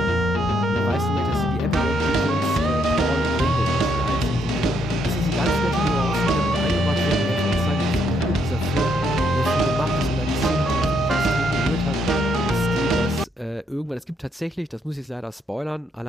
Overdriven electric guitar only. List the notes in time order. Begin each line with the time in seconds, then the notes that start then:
0.08 A#2 F3
0.35 A#2 F3
0.49 A#2 G3
0.76 A#2 G3
0.90 A#2 F3
1.17 A#2 F3
1.32 A#2 G3
1.59 A#2 G3
1.73 D#3 A#3
2.00 D#3 A#3
2.15 D#3 C4
2.42 D#3 C4
2.56 D#3 A#3
2.84 D#3 A#3
2.98 D#3 C4
3.24 D#3 C4
3.40 E2 B2
3.66 E2 B2
3.81 E2 C#3
4.08 E2 C#3
4.22 E2 B2
4.49 E2 B2
4.63 E2 C#3
4.90 E2 C#3
5.05 A#2 F3
5.32 A#2 F3
5.46 A#2 G3
5.72 A#2 G3
5.87 A#2 F3
6.14 A#2 F3
6.28 A#2 G3
6.55 A#2 G3
6.69 A#2 F3
6.96 A#2 F3
7.10 A#2 G3
7.37 A#2 G3
7.51 A#2 F3
7.79 A#2 F3
7.94 A#2 G3
8.20 A#2 G3
8.35 F2 C3
8.61 F2 C3
8.76 F2 D3
9.03 F2 D3
9.17 F2 C3
9.45 F2 C3
9.59 F2 D3
9.86 F2 D3
10.01 F2 C3
10.27 F2 C3
10.42 F2 D3
10.69 F2 D3
10.83 F2 C3
11.11 F2 C3
11.25 F2 D3
11.52 F2 D3
11.66 A#2 F3
11.94 A#2 F3
12.08 A#2 G3
12.35 A#2 G3
12.49 A#2 F3
12.76 A#2 F3
12.90 A#2 G3
13.18 A#2 G3